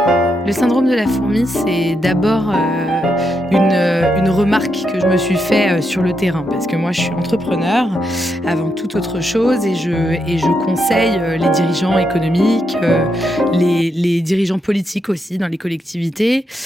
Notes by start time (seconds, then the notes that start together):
0.05 F2 F4 C5 D5 F5
0.56 A3 D4 D#4 F4 G4
1.05 C2 C3
1.54 A3 D4 D#4 F4 G4
2.04 A#1 D3
2.52 G#3 A#3 C4 D4 G4 A#5
2.88 G5
3.03 F1 F2 G#4 D5 F5
3.52 G#3 A#3 C4 D4 G4 C5 D5 G5
4.00 D#2 C#5 F5
4.04 A#4
4.50 G3 C4 C#4 D#4 F4
4.84 D#5
5.01 A#1 F4 G4 C#5
5.35 D#5
5.50 G3 C4 C#4 D#4 F4 G4 C5
5.98 A#1
6.46 G#3 A#3 C4 D4 G4
6.98 F1 F2
7.46 G#3 A#3 C4 D4 G4
7.95 F2
8.43 G#3 D#4 F4
8.94 A#1
9.43 G#3 A#3 C4 D4 G4
9.93 D#2
10.42 G3 C4 C#4 D#4 F4 A#5
10.78 G5
10.91 A#1 A#4 F5
10.95 C#5
11.40 G3 C4 C#4 D#4 F4 G5
11.44 A#4 C#5
11.89 A#1 A#4 F5
11.93 C#5
12.38 G3 C4 C#4 D#4 F4
12.74 D#5
12.87 A#1 A#2 F4 G4 C#5
13.22 D#5
13.37 G3 C4 C#4 D#4 F4 C5
13.41 G4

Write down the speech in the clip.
Le syndrome de la fourmi, c'est d'abord euh, une, euh, une, remarque que je me suis fait euh, sur le terrain, parce que moi, je suis entrepreneur avant toute autre chose, et je, et je conseille les dirigeants économiques, les, les, dirigeants politiques aussi dans les collectivités,